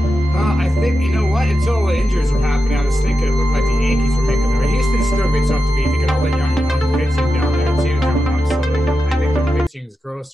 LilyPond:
<<
  \new Staff \with { instrumentName = "Synth texture" } { \time 4/4 \key d \minor \tempo 4 = 124 c'''1~ | c'''1~ | c'''1~ | c'''1~ |
c'''1 | }
  \new Staff \with { instrumentName = "Synth stab" } { \time 4/4 \key d \minor <c' d' f' a' d''>16 r8 <c' d' f' a' d''>8. <c' d' f' a' d''>16 r8 <c' d' f' a' d''>16 r8. <c' d' f' a' d''>8. | <bes d' g' a' d''>16 r8 <bes d' g' a' d''>8. <bes d' g' a' d''>16 r8 <bes d' g' a' d''>16 r8. <bes d' g' a' d''>8. | <bes d' g' a' d''>16 r8 <bes d' g' a' d''>8. <bes d' g' a' d''>16 r8 <bes d' g' a' d''>16 <bes d' g' a' d''>16 <bes d' g' a' d''>16 r16 <bes d' g' a' d''>16 r8 | <c' d' f' a' d''>16 r8 <c' d' f' a' d''>8. <c' d' f' a' d''>16 r8 <c' d' f' a' d''>16 r8. <c' d' f' a' d''>8. |
<c' d' f' a' d''>16 r8 <c' d' f' a' d''>8. <c' d' f' a' d''>16 r8 <c' d' f' a' d''>16 r8. <c' d' f' a' d''>8. | }
  \new Staff \with { instrumentName = "Synth pluck" } { \time 4/4 \key d \minor r1 | r1 | r1 | r8 c'16 r16 c'16 r16 c'16 c''16 a'16 d'16 r16 c'16 r16 d'16 f'16 f'16 |
r8 c'16 r16 c'16 r16 c'16 c''16 a'16 d'16 r16 c'16 r16 d'16 f'16 f'16 | }
  \new Staff \with { instrumentName = "Analog synth pad" } { \time 4/4 \key d \minor << { <c' f'>1 | <bes g'>1~ | <bes g'>1 | <c' f'>1~ |
<c' f'>1 | } \\ { <d a>1 | <d a'>1~ | <d a'>1~ | <d a'>1~ |
<d a'>1 | } >> }
  \new Staff \with { instrumentName = "Sub bass" } { \clef bass \time 4/4 \key d \minor d,1 | g,,1~ | g,,1 | d,1~ |
d,1 | }
>>